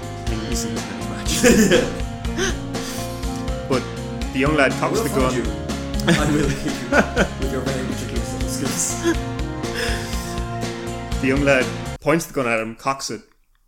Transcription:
Already playing: twelve-string acoustic guitar G#3 C4 F4 G4, clean electric guitar G#3 C4 G4
0.02 picked electric bass G#1, clean electric guitar F4, closed hi-hat
0.27 picked electric bass A#1, twelve-string acoustic guitar A#2 F3 A#3 C4 F4, soft synth lead A#3, kick, crash
0.52 picked electric bass A#1, twelve-string acoustic guitar A#3 C4 F4, kick, closed hi-hat
0.76 twelve-string acoustic guitar A#2 F3 A#3 C4 F4, snare, closed hi-hat
1.01 picked electric bass A#1, soft synth lead G#3, twelve-string acoustic guitar A#3 C4 F4, closed hi-hat
1.25 picked electric bass A#1, twelve-string acoustic guitar F3 A#3 C4, soft synth lead A#3, kick, closed hi-hat
1.30 twelve-string acoustic guitar F4
1.51 picked electric bass C2, soft synth lead C4, twelve-string acoustic guitar C4 F4, kick, closed hi-hat
1.55 twelve-string acoustic guitar A#3
1.75 picked electric bass A#1, twelve-string acoustic guitar A#2 F3 A#3 C4 F4, snare, closed hi-hat
2.00 picked electric bass G#1, soft synth lead A#3, twelve-string acoustic guitar A#3 C4 F4, kick, closed hi-hat
2.25 picked electric bass A#1, twelve-string acoustic guitar A#2 F3 A#3 C4 F4, soft synth lead A#3, kick, closed hi-hat
2.49 picked electric bass A#1, twelve-string acoustic guitar A#3 C4 F4, soft synth lead C#4, kick, closed hi-hat
2.74 twelve-string acoustic guitar A#2 F3 A#3 C4 F4, soft synth lead C4, snare, closed hi-hat
2.98 picked electric bass A#1, twelve-string acoustic guitar A#3 C4 F4, closed hi-hat
3.23 picked electric bass A#1, twelve-string acoustic guitar F3 A#3 C4 F4, kick, closed hi-hat
3.27 soft synth lead C4
3.47 picked electric bass C2, twelve-string acoustic guitar A#3 C4 F4, kick, closed hi-hat
3.72 picked electric bass A#1, twelve-string acoustic guitar A#2 F3 A#3 C4 F4, soft synth lead A#3, snare, closed hi-hat
3.96 picked electric bass C2, twelve-string acoustic guitar A#3 C4 F4, closed hi-hat
4.21 picked electric bass C#2, twelve-string acoustic guitar C#3 F3 G#3 C#4 F4, soft synth lead C#4, kick, closed hi-hat
4.46 picked electric bass C#2, twelve-string acoustic guitar G#3 C#4 F4, soft synth lead C#4, kick, closed hi-hat
4.70 twelve-string acoustic guitar C#3 F3 G#3 C#4 F4, snare, closed hi-hat
4.96 picked electric bass C#2, twelve-string acoustic guitar G#3 C#4 F4, soft synth lead C4, closed hi-hat
5.19 picked electric bass C#2, twelve-string acoustic guitar F3 G#3 C#4 F4, soft synth lead C#4, kick, closed hi-hat
5.45 picked electric bass D#2, twelve-string acoustic guitar G#3 C#4 F4, soft synth lead D#4, kick, closed hi-hat
5.69 picked electric bass C#2, twelve-string acoustic guitar C#3 F3 G#3 C#4 F4, soft synth lead C#4, snare, closed hi-hat
5.94 picked electric bass C2, soft synth lead G#3, twelve-string acoustic guitar G#3 C#4 F4, kick, closed hi-hat
6.18 picked electric bass C#2, twelve-string acoustic guitar C#3 F3 G#3 C#4 F4, kick, closed hi-hat
6.43 picked electric bass C#2, twelve-string acoustic guitar G#3 C#4 F4, kick, closed hi-hat
6.68 twelve-string acoustic guitar C#3 F3 G#3 C#4 F4, snare, closed hi-hat
6.93 picked electric bass C#2, twelve-string acoustic guitar G#3 C#4 F4, snare, closed hi-hat
7.17 picked electric bass C#2, twelve-string acoustic guitar F3 G#3 C#4, kick, closed hi-hat
7.21 twelve-string acoustic guitar F4
7.42 picked electric bass D#2, twelve-string acoustic guitar G#3 C#4 F4, kick, closed hi-hat
7.66 picked electric bass C#2, twelve-string acoustic guitar C#3 F3 G#3 C#4 F4, soft synth lead G#3, snare, closed hi-hat
7.91 picked electric bass G#1, twelve-string acoustic guitar G#3 C#4 F4, closed hi-hat
8.15 picked electric bass A#1, twelve-string acoustic guitar A#2 F3 A#3 C4 F4, soft synth lead C4, string machine F4 C5 A#5, kick, closed hi-hat
8.40 picked electric bass A#1, twelve-string acoustic guitar A#3 C4 F4, soft synth lead C4, kick, closed hi-hat
8.65 twelve-string acoustic guitar A#2 F3 A#3 C4 F4, snare, closed hi-hat
8.89 picked electric bass A#1, twelve-string acoustic guitar A#3 C4 F4, soft synth lead A#3, snare, closed hi-hat
9.14 picked electric bass A#1, twelve-string acoustic guitar F3 A#3 C4 F4, soft synth lead C4, kick, closed hi-hat
9.39 picked electric bass C2, twelve-string acoustic guitar A#3 C4 F4, soft synth lead D#4, kick, closed hi-hat
9.63 picked electric bass A#1, twelve-string acoustic guitar A#2 F3 A#3 C4 F4, soft synth lead F4, snare, closed hi-hat
9.88 picked electric bass G#1, twelve-string acoustic guitar A#3 C4 F4, kick, closed hi-hat
10.13 picked electric bass A#1, twelve-string acoustic guitar A#2 F3 A#3 C4 F4, soft synth lead F4, kick, closed hi-hat
10.37 picked electric bass A#1, twelve-string acoustic guitar A#3 C4 F4, kick, closed hi-hat
10.61 twelve-string acoustic guitar A#2 F3 A#3 C4 F4, snare, closed hi-hat
10.87 picked electric bass A#1, twelve-string acoustic guitar A#3 C4 F4, closed hi-hat
11.11 picked electric bass A#1, twelve-string acoustic guitar F3 A#3 C4 F4, kick, closed hi-hat
11.37 picked electric bass C2, twelve-string acoustic guitar A#3 C4 F4, kick, closed hi-hat
11.61 picked electric bass A#1, twelve-string acoustic guitar A#2 F3 A#3 C4 F4, snare, closed hi-hat
11.85 picked electric bass C#2, twelve-string acoustic guitar A#3 C4 F4, closed hi-hat

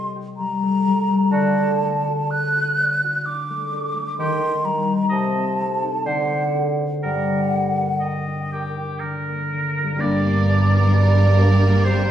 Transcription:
Already playing: harp C3 G3 A3 C4 G4 C5 D#5, flute C6
0.16 harp G4
0.37 harp G3, flute A#5
0.63 harp A3
0.87 harp G3
1.08 harp A3
1.31 bassoon D3, harp D3, oboe F#4, flute A5
1.82 harp A3
2.08 harp F#4
2.30 harp D5, flute F#6
2.56 harp F#4
2.80 harp D5
3.04 harp F#4
3.26 harp D4, flute D6
3.50 harp A3
3.74 harp D4
3.95 harp A3
4.19 harp D#3, bassoon D#3, oboe G4, flute C6
4.42 harp D#4
4.64 harp G3, flute A#5
4.88 harp G4
5.09 bassoon C3, harp C3, oboe D#5, flute A5
5.35 harp C4
5.60 harp A3
5.83 harp D#4
6.06 bassoon D3, harp D3, oboe C5, flute F#5
6.30 harp A3
6.54 harp D4
6.78 harp C5
7.03 harp G2, bassoon G3, oboe A#4, flute F#5
7.28 harp D3
7.53 harp A#3
7.78 harp D4
8.00 harp A#4, oboe D#5, flute G5
8.28 harp D4
8.52 oboe G4, harp A#4
8.77 harp D4
9.00 harp D3, oboe A#4
9.28 harp A#3
9.53 harp D3
9.77 harp A#3
9.83 harp G2
9.87 harp A#3
9.92 harp D4
9.96 cello section G2, violin section G3, french horn section A#3 D4, harp G4
10.00 double bass section G1, viola section G3, violin section A#4, oboe D5
10.24 violin section A#3
10.48 violin section D4
10.72 violin section A#3
10.93 violin section G3, bassoon D4, oboe D5
11.17 violin section A#3
11.39 bassoon A#3, violin section D4
11.63 violin section A#3
11.85 violin section G3, bassoon C4, oboe C5

